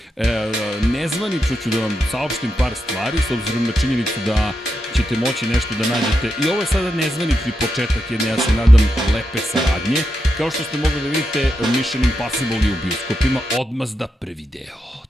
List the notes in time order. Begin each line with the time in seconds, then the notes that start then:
0.24 kick, ride
0.53 hi-hat pedal, ride
0.72 ride
0.83 kick, ride
1.12 hi-hat pedal, ride
1.31 ride
1.42 kick, ride
1.72 hi-hat pedal, ride
1.90 ride
2.00 kick, ride
2.30 hi-hat pedal, ride
2.59 kick, ride
2.88 hi-hat pedal, ride
3.06 ride
3.17 kick, ride
3.46 hi-hat pedal, ride
3.65 ride
3.76 kick, ride
4.06 hi-hat pedal, ride
4.26 ride
4.36 kick, ride
4.66 hi-hat pedal, ride
4.84 ride
4.95 kick, ride
5.14 ride
5.25 hi-hat pedal, ride
5.43 ride
5.54 kick, ride
5.72 ride
5.83 hi-hat pedal, ride
5.93 snare
6.01 snare, ride
6.12 kick, ride
6.31 ride
6.42 hi-hat pedal, ride
6.61 ride
6.71 kick, ride
7.01 hi-hat pedal, ride
7.20 ride
7.30 kick, ride
7.61 hi-hat pedal, ride
7.79 ride
7.90 kick, ride
8.20 hi-hat pedal, ride
8.38 snare, ride
8.49 kick, ride
8.67 kick
8.78 hi-hat pedal, ride
8.97 snare, ride
9.08 kick, ride
9.37 hi-hat pedal, ride
9.55 snare, ride
9.66 kick, ride
9.85 ride
9.95 hi-hat pedal, ride
10.14 ride
10.25 kick, ride
10.54 hi-hat pedal, ride
10.73 ride
10.84 kick, ride
11.14 hi-hat pedal, ride
11.33 ride
11.44 kick
11.62 snare
11.74 hi-hat pedal, ride
11.92 ride
12.03 kick, ride
12.33 hi-hat pedal, ride
12.51 ride
12.61 kick, ride
12.91 hi-hat pedal, ride
13.10 ride
13.21 kick, ride
13.50 hi-hat pedal, ride